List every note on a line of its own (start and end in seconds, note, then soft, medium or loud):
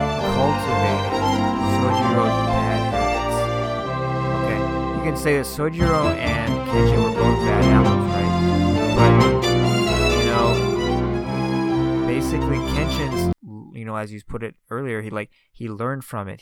0.00 0.15 D2 medium
0.00 0.15 D3 medium
0.00 0.20 A3 medium
0.00 0.21 A3 medium
0.00 0.18 D4 medium
0.00 1.13 D4 medium
0.00 0.20 A4 medium
0.00 0.20 D5 medium
0.00 0.20 A5 loud
0.19 0.60 G1 medium
0.19 0.60 G2 medium
0.19 0.31 G3 medium
0.19 1.12 A#3 medium
0.19 0.41 D4 medium
0.19 0.41 A#4 medium
0.19 1.09 C5 medium
0.19 0.27 D5 medium
0.19 0.43 G5 loud
0.42 0.65 A#3 medium
0.42 0.87 D4 medium
0.42 0.87 A#4 medium
0.42 0.64 G5 medium
0.42 0.66 A#5 loud
0.65 1.05 G1 medium
0.65 1.05 G2 medium
0.65 0.87 A3 medium
0.65 0.87 F5 medium
0.65 0.89 A5 loud
0.87 1.11 G3 medium
0.87 1.11 D4 medium
0.87 1.11 A#4 medium
0.87 0.93 E5 medium
0.87 1.12 G5 loud
1.10 1.51 G1 medium
1.10 1.51 G2 medium
1.10 1.22 A#3 medium
1.10 2.91 C4 medium
1.10 1.32 E4 medium
1.10 2.03 E4 medium
1.10 1.57 A#4 medium
1.10 1.33 C5 medium
1.10 1.23 G5 medium
1.10 1.22 A#5 loud
1.21 1.34 C4 medium
1.21 1.34 A5 medium
1.21 1.34 C6 loud
1.32 1.57 A#3 medium
1.32 1.78 E4 medium
1.32 1.79 C5 medium
1.32 1.53 G5 medium
1.32 1.55 A#5 medium
1.54 1.97 G1 medium
1.54 1.96 G2 medium
1.54 1.91 G5 medium
1.54 1.90 A#5 loud
1.58 1.91 A#3 medium
1.58 2.02 G4 medium
1.80 2.02 E4 medium
1.80 2.01 C5 medium
1.89 2.03 C4 medium
1.89 2.03 A5 medium
1.89 2.03 C6 medium
2.01 2.88 A1 medium
2.01 2.88 A2 medium
2.01 2.14 F3 medium
2.01 2.91 F4 medium
2.01 2.44 F4 medium
2.01 2.24 C5 medium
2.01 2.44 C5 medium
2.01 2.48 D5 medium
2.01 2.10 F5 loud
2.24 2.48 G3 medium
2.24 2.30 E5 medium
2.24 2.46 G5 medium
2.46 2.71 A3 medium
2.46 2.91 F4 medium
2.46 2.91 C5 medium
2.46 2.93 C5 medium
2.46 2.52 F5 medium
2.46 2.71 A5 loud
2.68 2.81 G3 medium
2.68 2.74 E5 medium
2.68 2.92 G5 medium
2.91 3.87 A#1 medium
2.91 3.87 A#2 medium
2.91 3.03 A3 medium
2.91 3.88 D4 medium
2.91 3.87 D4 medium
2.91 5.52 G4 medium
2.91 3.86 G4 medium
2.91 3.37 D5 medium
2.91 3.15 F5 medium
2.91 3.15 A5 loud
3.14 3.38 A#3 medium
3.14 3.36 G5 medium
3.14 3.38 A#5 medium
3.37 3.62 F3 medium
3.37 3.43 D5 medium
3.37 3.86 D5 medium
3.37 3.63 F5 medium
3.61 3.87 G3 medium
3.61 3.86 E5 medium
3.61 3.88 G5 medium
3.86 5.56 C2 medium
3.86 5.56 C3 medium
3.86 5.29 E3 medium
3.86 5.56 C4 medium
3.86 5.56 G4 medium
3.86 5.29 C5 medium
3.86 5.53 C5 medium
3.86 5.33 E5 medium
5.79 5.87 C2 loud
5.79 5.87 C3 medium
5.79 6.01 C4 medium
5.79 6.02 C5 medium
5.79 6.01 C6 loud
6.02 6.11 E2 medium
6.02 6.10 E3 medium
6.02 6.11 E4 medium
6.02 6.26 E5 medium
6.02 6.11 E6 medium
6.25 6.33 D2 medium
6.25 6.33 D3 medium
6.25 6.49 D4 medium
6.25 6.49 D5 medium
6.25 6.34 D6 medium
6.47 6.56 C2 medium
6.47 6.56 C3 medium
6.47 6.71 C4 medium
6.47 6.71 C5 medium
6.47 6.55 C6 medium
6.70 6.94 A#1 loud
6.70 6.94 A#2 medium
6.70 6.95 A#3 medium
6.70 6.94 A#4 loud
6.70 7.14 A#4 medium
6.70 6.93 A#5 loud
6.94 7.17 A1 medium
6.94 7.17 A2 medium
6.94 7.02 A3 medium
6.94 7.17 A4 medium
6.94 7.16 A5 loud
7.16 7.38 A#1 loud
7.16 7.37 A#2 loud
7.16 7.24 A#3 loud
7.16 7.61 G4 medium
7.16 7.38 A#4 medium
7.16 7.38 A#5 loud
7.38 7.61 A#1 loud
7.38 7.61 A#2 loud
7.38 7.62 A#3 medium
7.38 7.62 A#4 medium
7.38 7.47 A#5 loud
7.61 7.84 C2 loud
7.61 7.84 C3 loud
7.61 7.85 C4 loud
7.61 8.52 F4 medium
7.61 7.84 C5 medium
7.61 7.70 C6 loud
7.84 8.07 G1 loud
7.84 8.07 G2 loud
7.84 8.08 G3 loud
7.84 7.92 G4 medium
7.84 7.93 G5 loud
8.06 8.73 F1 medium
8.06 8.73 F2 medium
8.06 8.75 F3 medium
8.06 8.73 F4 medium
8.06 8.74 F5 loud
8.52 8.96 D4 medium
8.74 8.97 A1 loud
8.74 8.96 A2 loud
8.74 8.84 A3 loud
8.74 8.96 A4 medium
8.74 8.97 A5 loud
8.96 9.19 A#1 loud
8.96 9.18 A#2 loud
8.96 9.19 A#3 loud
8.96 9.42 G4 medium
8.96 9.05 A#4 medium
8.96 9.05 A#5 loud
9.18 9.42 C2 loud
9.18 9.42 C3 loud
9.18 9.28 C4 loud
9.18 9.28 C5 loud
9.18 9.28 C6 loud
9.41 9.81 B1 loud
9.41 9.81 B2 medium
9.41 9.86 F4 loud
9.41 9.64 D5 loud
9.41 9.51 D6 loud
9.65 10.09 G#3 medium
9.65 10.09 F4 medium
9.65 9.87 F5 loud
9.65 9.87 F6 loud
9.86 10.27 B1 medium
9.86 10.26 B2 medium
9.86 10.32 G#4 medium
9.86 10.10 E5 loud
9.86 10.10 E6 loud
10.10 10.54 G#3 medium
10.10 10.54 F4 medium
10.10 10.32 D5 loud
10.10 10.33 D6 loud
10.31 10.73 B1 medium
10.31 10.72 B2 medium
10.31 10.77 G4 medium
10.31 10.43 B4 medium
10.31 10.44 B5 loud
10.42 10.54 E5 medium
10.42 10.55 E6 loud
10.54 10.99 G#3 medium
10.54 10.99 F4 medium
10.54 10.62 D5 medium
10.54 10.78 D6 medium
10.77 11.19 B1 medium
10.77 11.19 B2 medium
10.77 11.23 F4 medium
10.77 10.89 B4 medium
10.77 10.89 B5 loud
10.89 11.13 G4 medium
10.89 10.97 G5 medium
11.00 11.24 G#3 medium
11.00 11.23 F4 medium
11.12 11.24 G#4 medium
11.12 11.22 G#5 medium
11.23 11.65 C2 medium
11.23 11.66 C3 medium
11.23 11.47 G3 medium
11.23 11.47 E4 medium
11.23 12.86 E4 medium
11.23 11.71 G#4 medium
11.23 11.70 G#5 medium
11.49 11.94 G3 medium
11.49 11.94 E4 medium
11.70 12.13 C2 medium
11.70 12.13 C3 medium
11.70 12.30 G4 medium
11.70 12.29 G5 medium
11.96 12.41 G3 medium
11.96 12.42 E4 medium
12.18 12.60 C2 medium
12.18 12.60 C3 medium
12.29 12.42 A4 medium
12.29 12.34 A5 medium
12.40 12.89 G3 medium
12.40 12.89 E4 medium
12.40 12.46 A#4 medium
12.40 12.45 A#5 medium
12.53 12.59 C5 medium
12.53 12.65 C6 medium
12.63 13.07 C2 medium
12.63 13.07 C3 medium
12.63 12.77 D5 medium
12.63 12.76 D6 medium
12.75 12.89 E5 medium
12.75 12.88 E6 medium
12.86 13.12 E4 medium
12.86 13.01 D5 medium
12.86 12.99 D6 medium
12.90 13.13 G3 medium
13.01 13.06 A#4 medium
13.01 13.12 A#5 medium
13.11 13.33 F1 medium
13.11 13.33 F2 medium
13.11 13.33 F4 medium
13.11 13.20 C5 medium
13.11 13.19 C6 loud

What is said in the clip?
cultivated Sojiro's bad habits. Okay, you can say that Sojiro and Kenshin were both bad apples, right? But you know, basically Kenshin's, you know, as you put it earlier, he like he learned from it.